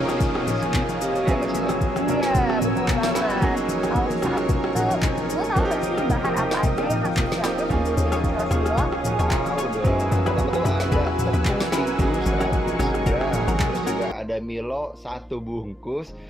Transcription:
Already playing: grand piano F3 A#3 C#4 D#4 G#4, string machine C#5 F5 G#5 D#6, downlifter
0.03 grand piano A#4
0.09 cross-stick, shaker
0.20 kick, low conga, shaker
0.35 cross-stick
0.47 mid tom, high conga, shaker
0.62 high conga, shaker
0.74 grand piano G#5, kick, clap, low conga, shaker
0.89 grand piano F5, high conga, shaker
1.01 grand piano D#5, shaker
1.15 grand piano C#5, shaker
1.27 grand piano F#3 B3 C#4 E4 G#4, string machine B3 C#5 E6, kick, shaker
1.42 shaker
1.54 high conga, shaker
1.69 cross-stick, high conga, shaker
1.81 kick, shaker
1.96 cross-stick, high conga, shaker
2.07 grand piano F#3 B3 C#4 E4 A#4 E5, low conga, shaker
2.23 snare, shaker
2.35 grand piano F#5, kick, low conga, shaker
2.50 cross-stick
2.61 mid tom, high conga, shaker
2.76 grand piano A#5, high conga, shaker
2.88 grand piano G#5, kick, clap, low conga, shaker
3.03 snare, high conga, shaker
3.14 grand piano F#3 B3 C#4 E4 F#4 B5, cross-stick, snare, shaker
3.30 shaker
3.41 grand piano F#3 A#3 C#4 D#4 G#4, string machine A#4 C#6, kick, shaker
3.57 shaker
3.69 high conga, shaker
3.83 cross-stick, high conga, shaker
3.95 kick, shaker
4.10 high conga, shaker
4.21 grand piano F#3 A#3 C#4 D#4 F4, cross-stick, low conga, shaker
4.37 cross-stick, shaker
4.49 kick, low conga, shaker
4.64 cross-stick
4.75 grand piano F#3 A#3 C#4 D#4 G#4, mid tom, high conga, shaker
4.90 high conga, shaker
5.02 kick, clap, low conga, shaker
5.18 high conga, shaker
5.30 shaker
5.44 shaker
5.55 grand piano F3 A#3 C4 D#4 F#4, string machine F5 G5 D#6, kick, shaker
5.65 grand piano G4
5.71 shaker
5.83 high conga, shaker
5.98 cross-stick, high conga, shaker
6.10 kick, low conga, shaker
6.25 cross-stick, high conga, shaker
6.36 grand piano F3 A#3 C4 D#4 G4, low conga, shaker
6.51 snare, shaker
6.63 kick, low conga, shaker
6.78 cross-stick, shaker
6.90 mid tom, high conga, shaker
7.05 high conga, shaker
7.17 kick, clap, low conga, shaker
7.32 snare, high conga, shaker
7.43 grand piano F3 A#3 C4 D#4 G4, cross-stick, snare, shaker
7.58 shaker
7.69 log drum bass D#2, grand piano F3 A#3 C#4 D#4 G#4, string machine C#5 G#5, kick, shaker
7.85 shaker
7.97 log drum bass D#2, high conga, shaker
8.12 synth stab F4 G#4 C#5, cross-stick, high conga, shaker
8.24 kick, shaker
8.39 high conga, shaker
8.50 log drum bass D#2, grand piano F3 A#3 C#4 D#4 G#4, synth stab F4 G#4 C#5, cross-stick, low conga, shaker
8.66 cross-stick, shaker
8.77 log drum bass C#2, synth stab F4 G#4 C#5, kick, low conga, shaker
8.93 cross-stick
9.03 grand piano F3 A#3 C#4 D#4 F#4, mid tom, high conga, shaker
9.13 grand piano G#4
9.19 log drum bass D#2, synth stab F4 G#4 C#5, high conga, shaker
9.31 kick, clap, low conga, shaker
9.46 high conga, shaker
9.58 synth stab F4 G#4 C#5, shaker
9.73 shaker
9.84 log drum bass F#2, grand piano F#3 B3 C#4 E4 G#4, string machine B4 F#5 E6, kick, shaker
10.00 shaker
10.11 log drum bass F#2, high conga, shaker
10.26 synth stab E4 G#4 B4, cross-stick, high conga, shaker
10.38 kick, shaker
10.53 cross-stick, high conga, shaker
10.64 log drum bass F#2, grand piano F#3 B3 C#4 E4 F#4, synth stab E4 G#4 B4, low conga, shaker
10.80 snare, shaker
10.92 log drum bass E2, synth stab E4 G#4 B4, kick, low conga, shaker
11.07 cross-stick
11.18 mid tom, high conga, shaker
11.33 log drum bass D#2, synth stab E4 G#4 B4, high conga, shaker
11.45 kick, clap, low conga, shaker
11.60 snare, high conga, shaker
11.71 grand piano F#3 B3 C#4 E4 A#4, synth stab E4 G#4 B4, cross-stick, snare, shaker
11.87 shaker
11.98 log drum bass G#1, grand piano F#3 A#3 C#4 D#4 G#4, string machine A#4 C#6, kick, shaker
12.14 shaker
12.26 log drum bass G#1, high conga, shaker
12.40 synth stab C#4 F#4 A#4, cross-stick, high conga, shaker
12.52 kick, shaker
12.67 high conga, shaker
12.78 log drum bass G#1, grand piano F#3 A#3 C#4 D#4 G#4, synth stab C#4 F#4 A#4, cross-stick, low conga, shaker
12.94 cross-stick, shaker
13.06 log drum bass F#1, synth stab C#4 F#4 A#4, kick, low conga, shaker
13.21 cross-stick
13.32 grand piano F#3 A#3 C#4 D#4 G#4, mid tom, high conga, shaker
13.47 log drum bass G#1, synth stab C#4 F#4 A#4, high conga, shaker
13.60 kick, clap, low conga, shaker
13.75 high conga, shaker
13.86 synth stab C#4 F#4 A#4, shaker
14.01 shaker

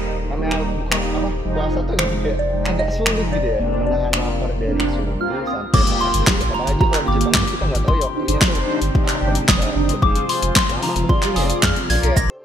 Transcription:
Already playing: sub bass D#1, analog polysynth G3 A#3 D#4, synth bell A#4
0.11 synth pluck G3
0.24 synth pluck D#4
0.38 analog polysynth G3 A#3 D#4
0.51 synth pluck G4, finger snap
0.65 synth pluck D#4
0.78 synth pluck G5
0.91 synth pluck G3, analog polysynth G3 A#3 D#4, finger snap
1.05 synth pluck D#4
1.32 synth pluck G4
1.45 sub bass F1, analog polysynth F3 G#3 D#4, synth pluck G#3
1.59 synth pluck D#4
1.72 synth pluck C4
1.85 synth pluck F4
1.99 analog polysynth F3 G#3 D#4, synth pluck D#4, synth bell C5, finger snap
2.12 synth pluck G#4
2.25 synth pluck G#3
2.39 synth pluck D#4, synth bell D5
2.52 analog polysynth F3 G#3 D#4
2.66 synth pluck F4, finger snap
2.79 synth pluck D#4, synth bell D#5
2.92 synth pluck G#4
3.06 analog polysynth F3 G#3 D#4, synth pluck G#3, finger snap
3.19 synth pluck D#4
3.33 synth bell D5
3.46 synth pluck F4
3.59 sub bass F1, analog polysynth A#3 C4 D4, synth pluck A#3
3.73 synth pluck D4
3.86 synth pluck C4, synth bell D5
4.00 synth pluck F4
4.13 analog polysynth A#3 C4 F4, synth pluck D4, finger snap
4.26 synth pluck A#4
4.40 synth pluck A#3
4.53 synth pluck D4
4.66 analog polysynth A#3 C4 D4
4.80 synth pluck F4, finger snap
4.93 synth pluck D4
5.07 synth pluck A#4
5.20 analog polysynth A#3 C4 F4, synth pluck A#3, synth bell F6
5.34 synth pluck D4
5.47 synth bell D#6
5.60 synth pluck F4
5.73 sub bass G1, analog synth pad D3 A#3 F4 G4, analog polysynth A#3 F4 G4, synth bell D6, kick, crash, impact
5.87 closed hi-hat
6.01 synth bell C6
6.14 sub bass G1, closed hi-hat
6.27 kick, snare, clap
6.41 sub bass A#1, closed hi-hat
6.54 synth bell A#5
6.67 sub bass G1, closed hi-hat
6.80 analog polysynth A#3 F4 G4, synth bell A#5, kick
6.94 clap, closed hi-hat
7.08 sub bass G1, synth bell D6
7.21 closed hi-hat
7.34 sub bass G2, synth bell D6, kick, snare, clap
7.48 closed hi-hat
7.61 sub bass G1
7.75 sub bass G#1, closed hi-hat
7.88 sub bass G1, analog synth pad C3 D#3 C4, synth bell C6, kick
8.01 closed hi-hat
8.14 analog polysynth D4 D#4 C5
8.28 sub bass G1, analog polysynth D4 D#4 C5, closed hi-hat
8.41 kick, snare, clap
8.55 sub bass F1, analog polysynth D4 D#4 C5, closed hi-hat
8.82 sub bass G1, closed hi-hat
8.95 analog polysynth D4 D#4 G4, kick
9.08 clap, closed hi-hat
9.22 sub bass G1
9.35 closed hi-hat
9.48 sub bass F1, synth bell D#6, kick, snare, clap
9.62 analog polysynth D4 D#4 D5, closed hi-hat
9.75 sub bass F#1, analog polysynth D4 D#4 C5
9.89 closed hi-hat
10.02 sub bass F1, analog synth pad F3 G#3 F4, synth pluck F3, analog polysynth F4 G#4 C5, synth bell D6, kick
10.16 synth pluck C4, closed hi-hat
10.29 synth pluck G#3, synth bell C6, open hi-hat
10.43 sub bass F1, synth pluck F4, closed hi-hat
10.56 synth bell C6, kick, snare, clap
10.69 sub bass G1, synth pluck F5, closed hi-hat
10.82 synth pluck F3, synth bell A#5, open hi-hat
10.96 sub bass F1, synth pluck C4, closed hi-hat
11.09 analog polysynth F4 G#4 D5, synth bell C6, kick
11.23 synth pluck F4, clap, closed hi-hat
11.36 sub bass F1, synth pluck C4, synth bell D#6, open hi-hat
11.50 synth pluck F5, closed hi-hat
11.63 sub bass F2, synth pluck F3, synth bell F6, kick, snare, clap
11.76 synth pluck C4, closed hi-hat
11.89 sub bass A#1, analog synth pad D3 A#3, analog polysynth F4 A#4 D5, synth bell G#6, open hi-hat
12.03 sub bass B1, synth pluck F4, closed hi-hat
12.16 sub bass A#1, synth pluck F3, synth bell A#6, kick, shaker

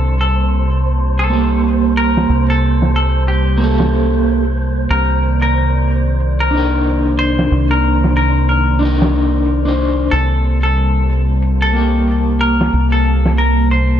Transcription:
Already playing: fingered electric bass C2, ambient pad C3 G3 A#3 A5, clean electric guitar A4, synth texture C5
0.01 closed hi-hat
0.21 clean electric guitar A4
0.33 closed hi-hat
0.66 closed hi-hat
0.98 closed hi-hat
1.19 clean electric guitar A4
1.30 clean electric guitar A#3 G4, closed hi-hat
1.63 open hi-hat
1.96 clean electric guitar A#4, closed hi-hat
2.17 snare
2.29 fingered electric bass C2, closed hi-hat
2.48 clean electric guitar A4, closed hi-hat
2.61 closed hi-hat
2.82 snare
2.94 clean electric guitar A4, closed hi-hat
3.13 closed hi-hat
3.27 clean electric guitar G4, closed hi-hat
3.57 clean electric guitar A#3 G4, closed hi-hat
3.64 clean electric guitar A4
3.80 snare
3.92 closed hi-hat
4.24 closed hi-hat
4.44 closed hi-hat
4.57 closed hi-hat
4.89 fingered electric bass C2, ambient pad D#3 D5, clean electric guitar A#4, closed hi-hat
5.22 closed hi-hat
5.42 clean electric guitar A#4
5.55 closed hi-hat
5.88 closed hi-hat
6.20 closed hi-hat
6.40 clean electric guitar A#4
6.51 clean electric guitar D4 D#4, closed hi-hat
6.57 clean electric guitar A#4
6.86 open hi-hat
7.18 clean electric guitar C5, closed hi-hat
7.39 snare
7.51 fingered electric bass C2, closed hi-hat
7.70 clean electric guitar A#4, closed hi-hat
7.83 closed hi-hat
8.04 snare
8.16 clean electric guitar A#4, closed hi-hat
8.35 closed hi-hat
8.49 clean electric guitar A#4, closed hi-hat
8.79 clean electric guitar D4 D#4, closed hi-hat
8.85 clean electric guitar A#4
9.02 snare
9.14 closed hi-hat
9.46 closed hi-hat
9.65 clean electric guitar D4 D#4 C5, closed hi-hat
9.79 closed hi-hat
10.11 fingered electric bass C2, ambient pad C3 G3 A#3 A5, clean electric guitar A4, closed hi-hat
10.44 closed hi-hat
10.63 clean electric guitar A4
10.77 closed hi-hat
11.10 closed hi-hat
11.42 closed hi-hat
11.62 clean electric guitar A4
11.73 clean electric guitar A#3 G4, closed hi-hat
12.07 open hi-hat
12.40 clean electric guitar A#4, closed hi-hat
12.61 snare
12.73 fingered electric bass C2, closed hi-hat
12.92 clean electric guitar A4, closed hi-hat
13.05 closed hi-hat
13.26 snare
13.37 clean electric guitar A#4, closed hi-hat
13.57 closed hi-hat
13.71 clean electric guitar C5, closed hi-hat

